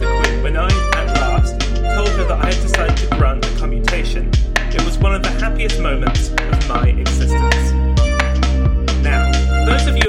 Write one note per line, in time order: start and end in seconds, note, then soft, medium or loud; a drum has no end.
0.00 3.18 G1 medium
0.00 4.64 A#3 medium
0.00 4.68 F4 medium
0.00 6.83 G4 medium
0.00 0.26 A#4 medium
0.00 0.45 C5 medium
0.00 3.20 D5 medium
0.24 finger snap loud
0.24 open hi-hat medium
0.24 shaker medium
0.38 3.20 A4 medium
0.70 0.94 D5 loud
0.70 kick loud
0.70 open hi-hat medium
0.70 shaker medium
0.93 finger snap loud
1.07 1.31 F5 medium
1.07 shaker soft
1.15 cross-stick medium
1.15 open hi-hat medium
1.15 shaker medium
1.38 kick loud
1.60 cross-stick soft
1.60 open hi-hat medium
1.60 shaker medium
1.75 shaker soft
1.83 2.21 F5 medium
2.06 open hi-hat medium
2.06 shaker medium
2.43 cross-stick medium
2.52 open hi-hat medium
2.52 shaker medium
2.74 finger snap loud
2.89 kick loud
2.89 cross-stick medium
2.89 shaker soft
2.97 open hi-hat medium
2.97 shaker medium
3.12 cross-stick medium
3.20 6.82 D#1 medium
3.20 10.06 C4 medium
3.20 kick loud
3.43 cross-stick soft
3.43 open hi-hat medium
3.43 shaker medium
3.57 shaker soft
3.65 10.06 D#4 medium
3.65 6.83 D#5 medium
3.88 finger snap loud
3.88 open hi-hat medium
3.88 shaker medium
4.33 10.06 A#4 medium
4.33 kick loud
4.33 open hi-hat medium
4.33 shaker medium
4.56 finger snap loud
4.71 shaker soft
4.79 cross-stick medium
4.79 open hi-hat medium
4.79 shaker medium
5.01 kick loud
5.24 cross-stick soft
5.24 open hi-hat medium
5.24 shaker medium
5.38 shaker soft
5.70 open hi-hat medium
5.70 shaker medium
6.07 cross-stick medium
6.15 kick medium
6.15 open hi-hat medium
6.15 shaker medium
6.38 finger snap loud
6.53 kick loud
6.53 cross-stick medium
6.53 shaker soft
6.61 open hi-hat medium
6.61 shaker medium
6.75 cross-stick medium
6.83 10.06 C2 medium
6.83 kick loud
7.06 cross-stick soft
7.06 open hi-hat medium
7.06 shaker medium
7.21 shaker soft
7.29 7.53 A#4 medium
7.52 finger snap loud
7.52 open hi-hat medium
7.52 shaker medium
7.72 10.06 G4 medium
7.97 8.21 D5 loud
7.97 kick loud
7.97 open hi-hat medium
7.97 shaker medium
8.20 finger snap loud
8.35 shaker soft
8.43 cross-stick medium
8.43 open hi-hat medium
8.43 shaker medium
8.49 10.06 D5 medium
8.65 kick loud
8.88 cross-stick soft
8.88 open hi-hat medium
8.88 shaker medium
9.03 shaker soft
9.11 9.35 F5 loud
9.33 open hi-hat medium
9.33 shaker medium
9.48 9.79 F5 loud
9.71 cross-stick medium
9.79 open hi-hat medium
9.79 shaker medium
10.01 finger snap loud